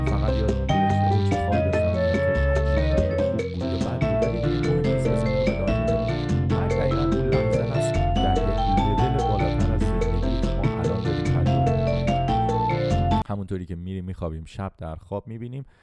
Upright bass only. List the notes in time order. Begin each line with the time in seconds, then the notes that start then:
Already playing: C2
0.69 G2
1.32 F2
2.36 C#2
2.98 F2
4.01 A#1
4.63 F1
5.67 A#1
6.29 F1
7.33 A#1
7.95 F1
8.98 A#1
9.60 F1
10.64 A#1
11.25 F1
12.29 A#1
12.91 F1